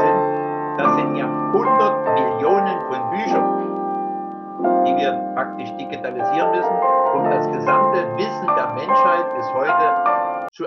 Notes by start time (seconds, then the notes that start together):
Already playing: D2 F3 A3 C4 D4 A4 C5 D#5 G5 A5 C6
0.79 D2 F3 A3
0.83 C4 D4 D5 A5 D6
1.65 C5 G5 C6
2.06 A4 D#5 A5
2.46 G4 D5 G5
3.24 F2 F3 G3
3.29 A#3 D#4 G4 D5 G5
4.58 F2 F3 G3
4.63 A#3 D#4 F4 C5 F5
6.19 G4 D5 G5
6.40 A4 D#5 A5
6.62 A#4 F5 A#5
6.82 C5 G5 C6
7.05 A#4 F5 A#5
7.17 D2 F3 A3
7.23 D4 A4 D#5 A5
7.66 C5 G5 C6
8.48 D5 A5 D6
8.88 C5 G5 C6
9.67 F5 C6 F6
10.06 D5 A5 D6